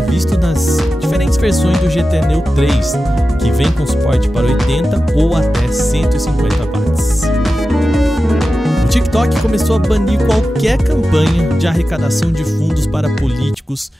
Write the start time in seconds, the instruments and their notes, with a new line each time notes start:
0.08 fm bass D#2, analog synth pad D#3 C#4 F#4, synth keys A#3 C#4 D#4 F#4 A#4, synth arpeggio sound C#4, open hi-hat, shaker
0.20 closed hi-hat, shaker
0.32 soft synth lead C#5, synth arpeggio sound D#5, kick, closed hi-hat, shaker
0.44 synth arpeggio sound F#4, closed hi-hat, shaker
0.55 fm bass D#2, synth arpeggio sound C#4, soft synth lead A#4, open hi-hat, shaker
0.67 synth arpeggio sound D#3, synth keys A#3 C#4 D#4 F#4 A#4, closed hi-hat, shaker
0.79 soft synth lead A#4, kick, snare, clap, closed hi-hat, shaker
0.91 synth arpeggio sound F#4, closed hi-hat, shaker
1.03 fm bass D#3, synth arpeggio sound C#4, soft synth lead C#5, open hi-hat, shaker
1.15 fm bass A#1, synth arpeggio sound D#3, closed hi-hat, shaker
1.27 synth keys A#3 C#4 D#4 F#4 A#4, kick, closed hi-hat, shaker
1.39 fm bass D#2, synth arpeggio sound F#4, closed hi-hat, shaker
1.50 fm bass D#2, synth keys A#3 C#4 D#4 F#4 A#4, soft synth lead C#5, open hi-hat, shaker
1.63 closed hi-hat, shaker
1.75 synth arpeggio sound D#5, kick, snare, clap, closed hi-hat, shaker
1.86 synth keys A#3 C#4 D#4 F#4 C#5, synth arpeggio sound F#4, closed hi-hat, shaker
1.98 fm bass D#2, synth arpeggio sound C#4, soft synth lead D#5, open hi-hat, shaker
2.10 closed hi-hat, shaker
2.22 analog synth pad C#3 B3 F4, synth keys B3 C#4 F4 G#4 B4, synth arpeggio sound C#5, soft synth lead F5, kick, closed hi-hat, shaker
2.34 synth arpeggio sound F4, closed hi-hat, shaker
2.46 fm bass C#2, synth arpeggio sound B3, soft synth lead C#5, open hi-hat, shaker
2.58 synth arpeggio sound C#3, synth keys B3 C#4 F4 G#4 C#5, closed hi-hat, shaker
2.69 soft synth lead D#5, kick, snare, clap, closed hi-hat, shaker
2.81 synth arpeggio sound F4, closed hi-hat, shaker
2.93 fm bass C#3, synth arpeggio sound B3, soft synth lead F5, open hi-hat, shaker
3.05 fm bass G#1, synth arpeggio sound C#3, closed hi-hat, shaker
3.17 synth keys B3 C#4 F4 G#4 B4, kick, closed hi-hat, shaker
3.29 fm bass C#2, synth arpeggio sound F4, closed hi-hat, shaker
3.41 fm bass C#2, synth keys B3 C#4 F4 G#4 B4, open hi-hat, shaker
3.53 closed hi-hat, shaker
3.65 synth arpeggio sound C#5, kick, snare, clap, closed hi-hat, shaker
3.77 synth keys B3 C#4 F4 G#4 B4, synth arpeggio sound F4, closed hi-hat, shaker
3.89 fm bass C#2, synth arpeggio sound B3, soft synth lead C#5, open hi-hat, shaker
4.01 closed hi-hat, shaker
4.13 synth keys G#3 B3 D#4 G#4 B4, analog synth pad G#3 B3 D#4, soft synth lead B4, synth arpeggio sound D#5, kick, closed hi-hat, shaker
4.25 synth arpeggio sound G#4, closed hi-hat, shaker
4.36 fm bass G#1, synth arpeggio sound B3, soft synth lead B4, open hi-hat, shaker
4.48 synth arpeggio sound D#3, synth keys G#3 B3 D#4 G#4 A#5, closed hi-hat, shaker
4.60 kick, snare, clap, closed hi-hat, shaker
4.72 synth arpeggio sound G#4, closed hi-hat, shaker
4.84 fm bass G#2, synth arpeggio sound B3, soft synth lead D#5, open hi-hat, shaker
4.96 fm bass D#2, synth arpeggio sound D#3, closed hi-hat, shaker
5.08 synth keys G#3 B3 D#4 G#4 B4, soft synth lead B4, kick, closed hi-hat, shaker
5.20 fm bass G#1, synth arpeggio sound G#4, closed hi-hat, shaker
5.31 fm bass G#1, synth keys G#3 B3 D#4 G#4 B4, soft synth lead C#5, open hi-hat, shaker
5.44 closed hi-hat, shaker
5.55 soft synth lead B4, synth arpeggio sound D#5, kick, snare, clap, closed hi-hat, shaker
5.67 synth keys G#3 B3 D#4 G#4 B4, synth arpeggio sound G#4, closed hi-hat, shaker
5.79 fm bass G#1, synth arpeggio sound B3, open hi-hat, shaker
5.91 closed hi-hat, shaker
6.03 synth keys G#3 B3 D#4 G#4 B4, analog synth pad C#4, soft synth lead B4, synth arpeggio sound D#5, kick, closed hi-hat, shaker
6.15 synth arpeggio sound G#4, closed hi-hat, shaker
6.27 fm bass G#1, synth arpeggio sound B3, open hi-hat, shaker
6.39 synth arpeggio sound D#3, synth keys G#3 B3 D#4 G#4 A#4, closed hi-hat, shaker
6.50 soft synth lead B4, kick, snare, clap, closed hi-hat, shaker
6.62 synth arpeggio sound G#4, closed hi-hat, shaker
6.75 fm bass G#2, synth arpeggio sound B3, open hi-hat, shaker
6.86 fm bass D#2, synth arpeggio sound D#3, closed hi-hat, shaker
6.98 synth keys G#3 B3 D#4 G#4 B4, soft synth lead B4, kick, closed hi-hat, shaker
7.10 fm bass G#1, synth arpeggio sound G#4, closed hi-hat, shaker
7.22 fm bass G#1, synth keys G#3 B3 D#4 G#4 B4, soft synth lead D#5, open hi-hat, shaker
7.34 closed hi-hat, shaker
7.46 synth arpeggio sound D#5, kick, snare, clap, closed hi-hat, shaker
7.58 synth keys G#3 B3 D#4 G#4 B4, synth arpeggio sound G#4, closed hi-hat, shaker
7.70 fm bass D#2, analog synth pad D#3 F#4, synth keys A#3 C#4 D#4 F#4 A#4, synth arpeggio sound C#4, open hi-hat, shaker
7.82 closed hi-hat, shaker
7.94 soft synth lead C#5, synth arpeggio sound D#5, kick, closed hi-hat, shaker
8.06 synth arpeggio sound F#4, closed hi-hat, shaker
8.17 fm bass D#2, synth arpeggio sound C#4, soft synth lead A#4, open hi-hat, shaker
8.29 synth arpeggio sound D#3, synth keys A#3 C#4 D#4 F#4 G#4, closed hi-hat, shaker
8.41 soft synth lead A#4, kick, snare, clap, closed hi-hat, shaker
8.53 synth arpeggio sound F#4, closed hi-hat, shaker
8.65 fm bass D#3, synth arpeggio sound C#4, soft synth lead C#5, open hi-hat, shaker
8.77 fm bass A#1, synth arpeggio sound D#3, closed hi-hat, shaker
8.89 synth keys A#3 C#4 D#4 F#4 A#4, kick, closed hi-hat, shaker
9.01 fm bass D#2, synth arpeggio sound F#4, closed hi-hat, shaker
9.13 fm bass D#2, synth keys A#3 C#4 D#4 F#4 A#4, soft synth lead C#5, open hi-hat, shaker
9.25 closed hi-hat, shaker
9.37 synth arpeggio sound D#5, kick, snare, clap, closed hi-hat, shaker
9.48 synth keys A#3 C#4 D#4 F#4 A#4, synth arpeggio sound F#4, closed hi-hat, shaker
9.60 fm bass D#2, synth arpeggio sound C#4, soft synth lead D#5, open hi-hat, shaker
9.72 closed hi-hat, shaker
9.84 analog synth pad C#3 B3 F4, synth keys B3 C#4 F4 G#4 B4, soft synth lead B4, synth arpeggio sound C#5, kick, closed hi-hat, shaker
9.96 synth arpeggio sound F4, closed hi-hat, shaker
10.08 fm bass C#2, synth arpeggio sound B3, soft synth lead C#5, open hi-hat, shaker
10.20 synth arpeggio sound C#3, synth keys B3 C#4 F4 G#4 A#4, closed hi-hat, shaker
10.31 soft synth lead B4, kick, snare, clap, closed hi-hat, shaker
10.43 synth arpeggio sound F4, closed hi-hat, shaker
10.56 fm bass C#3, synth arpeggio sound B3, soft synth lead A#4, open hi-hat, shaker
10.67 fm bass G#1, synth arpeggio sound C#3, closed hi-hat, shaker
10.79 analog synth pad F#3 C#4 A#4, synth keys A#3 C#4 F#4 A#4 C#5, kick, closed hi-hat, shaker
10.91 fm bass F#2, synth arpeggio sound F#4, closed hi-hat, shaker
11.03 fm bass F#2, synth keys A#3 C#4 F#4 A#4 C#5, open hi-hat, shaker
11.15 closed hi-hat, shaker
11.27 synth arpeggio sound C#5, kick, snare, clap, closed hi-hat, shaker
11.39 synth keys A#3 C#4 F#4 A#4 C#5, synth arpeggio sound F#4, closed hi-hat, shaker
11.51 fm bass F#2, synth arpeggio sound A#3, open hi-hat, shaker
11.62 closed hi-hat, shaker
11.74 synth keys B3 D#4 G#4 B4, kick, shaker
11.86 shaker
11.98 fm bass G#2, synth keys B3 D#4 G#4 B4, shaker
12.10 shaker
12.22 finger snap, kick, shaker
12.34 synth keys B3 D#4 G#4 B4, shaker
12.46 fm bass G#2, shaker
12.58 shaker
12.70 synth keys B3 D#4 G#4 B4, kick, shaker
12.82 fm bass G#2, shaker
12.94 fm bass G#2, shaker
13.05 synth keys B3 D#4 G#4 B4, shaker
13.18 finger snap, kick, shaker
13.29 synth keys B3 D#4 G#4 B4, shaker
13.41 fm bass G#2, shaker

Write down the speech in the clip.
visto nas diferentes versões do GT Neo 3, que vem com suporte para 80 ou até 150 watts. O TikTok começou a banir qualquer campanha de arrecadação de fundos para políticos